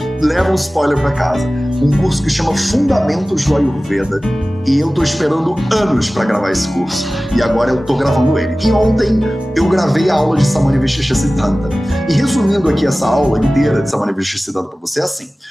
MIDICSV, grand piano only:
0, 0, Header, 1, 2, 480
1, 0, Start_track
1, 0, Key_signature, 2, "major"
1, 0, Tempo, 383632
1, 474, Time_signature, 4, 2, 24, 8
1, 17404, End_track
2, 0, Start_track
2, 0, Title_t, "Grand piano"
2, 0, Program_c, 0, 0
2, 736, Control_c, 0, 64, 127
2, 964, Note_on_c, 0, 78, 45
2, 1153, Note_on_c, 0, 81, 36
2, 1338, Note_on_c, 0, 83, 35
2, 2283, Note_off_c, 0, 78, 0
2, 2412, Control_c, 0, 64, 0
2, 2437, Note_off_c, 0, 81, 0
2, 2590, Note_off_c, 0, 83, 0
2, 8163, Note_on_c, 0, 54, 43
2, 8168, Note_on_c, 0, 61, 37
2, 8173, Note_on_c, 0, 64, 48
2, 8371, Control_c, 0, 64, 127
2, 8672, Note_on_c, 0, 74, 53
2, 8890, Note_off_c, 0, 74, 0
2, 8902, Note_on_c, 0, 73, 60
2, 9338, Note_off_c, 0, 73, 0
2, 9378, Note_on_c, 0, 71, 61
2, 9602, Note_off_c, 0, 71, 0
2, 9633, Note_on_c, 0, 69, 52
2, 9850, Note_off_c, 0, 69, 0
2, 10032, Note_off_c, 0, 54, 0
2, 10034, Note_off_c, 0, 61, 0
2, 10036, Note_off_c, 0, 64, 0
2, 10098, Control_c, 0, 64, 0
2, 10110, Note_on_c, 0, 75, 76
2, 10308, Note_on_c, 0, 57, 36
2, 10314, Note_on_c, 0, 59, 35
2, 10323, Control_c, 0, 64, 127
2, 10323, Note_on_c, 0, 63, 43
2, 10329, Note_off_c, 0, 75, 0
2, 10329, Note_on_c, 0, 74, 57
2, 10771, Note_off_c, 0, 74, 0
2, 10817, Note_on_c, 0, 72, 53
2, 10998, Note_off_c, 0, 57, 0
2, 11001, Note_off_c, 0, 59, 0
2, 11005, Note_off_c, 0, 63, 0
2, 11042, Note_off_c, 0, 72, 0
2, 11063, Note_on_c, 0, 71, 63
2, 11200, Note_off_c, 0, 71, 0
2, 11520, Note_on_c, 0, 57, 37
2, 11526, Note_on_c, 0, 59, 34
2, 11529, Note_on_c, 0, 63, 37
2, 11736, Note_off_c, 0, 57, 0
2, 11739, Note_off_c, 0, 59, 0
2, 11741, Note_off_c, 0, 63, 0
2, 12006, Note_on_c, 0, 55, 43
2, 12009, Note_on_c, 0, 62, 42
2, 12014, Control_c, 0, 64, 0
2, 12016, Note_on_c, 0, 66, 49
2, 12255, Control_c, 0, 64, 127
2, 12322, Note_off_c, 0, 55, 0
2, 12324, Note_off_c, 0, 62, 0
2, 12328, Note_off_c, 0, 66, 0
2, 12518, Note_on_c, 0, 69, 57
2, 12946, Note_off_c, 0, 69, 0
2, 12998, Note_on_c, 0, 71, 64
2, 13212, Note_off_c, 0, 71, 0
2, 13214, Note_on_c, 0, 67, 44
2, 13877, Note_off_c, 0, 67, 0
2, 13922, Note_on_c, 0, 55, 46
2, 13926, Note_on_c, 0, 59, 40
2, 13935, Note_on_c, 0, 61, 49
2, 13938, Control_c, 0, 64, 0
2, 14193, Control_c, 0, 64, 127
2, 14431, Note_on_c, 0, 71, 54
2, 14604, Note_off_c, 0, 55, 0
2, 14607, Note_off_c, 0, 59, 0
2, 14611, Note_off_c, 0, 61, 0
2, 14863, Note_off_c, 0, 71, 0
2, 14908, Note_on_c, 0, 73, 75
2, 15125, Note_on_c, 0, 69, 45
2, 15126, Note_off_c, 0, 73, 0
2, 15792, Note_off_c, 0, 69, 0
2, 15835, Note_on_c, 0, 52, 41
2, 15841, Note_on_c, 0, 54, 40
2, 15850, Note_on_c, 0, 61, 45
2, 15853, Control_c, 0, 64, 0
2, 16062, Control_c, 0, 64, 127
2, 16348, Note_on_c, 0, 74, 50
2, 16521, Note_off_c, 0, 52, 0
2, 16524, Note_off_c, 0, 54, 0
2, 16528, Note_off_c, 0, 61, 0
2, 16781, Note_off_c, 0, 74, 0
2, 16794, Note_on_c, 0, 52, 35
2, 16798, Note_on_c, 0, 54, 33
2, 16805, Note_on_c, 0, 61, 40
2, 16827, Note_on_c, 0, 76, 70
2, 17012, Note_off_c, 0, 52, 0
2, 17014, Note_off_c, 0, 54, 0
2, 17018, Note_off_c, 0, 61, 0
2, 17046, Note_off_c, 0, 76, 0
2, 17056, Note_on_c, 0, 73, 56
2, 17404, Note_off_c, 0, 73, 0
2, 17404, End_track
0, 0, End_of_file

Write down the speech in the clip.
leva um spoiler para casa. Um curso que chama Fundamentos do Ayurveda e eu tô esperando anos para gravar esse curso. E agora eu tô gravando ele. E ontem eu gravei a aula de Samanya Vishesha Siddhanta. E resumindo aqui essa aula inteira de Samanya Vishesha Siddhanta para você é assim.